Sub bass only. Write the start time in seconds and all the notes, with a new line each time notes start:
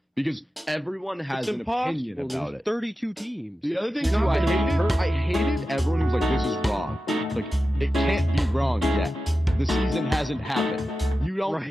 4.04 C#2
4.70 E2
4.90 D#2
5.35 C#2
5.78 D#2
6.21 B1
7.52 C#2
8.18 E2
8.38 D#2
8.83 C#2
9.26 D#2
9.70 B1
11.00 C#2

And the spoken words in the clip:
Because everyone has it's an impossible. opinion about There's it. 32 teams. The other thing You're too, I hated. I hated everyone who was like, this is wrong. It's like, it can't be wrong yet. The season hasn't happened. You don't Right.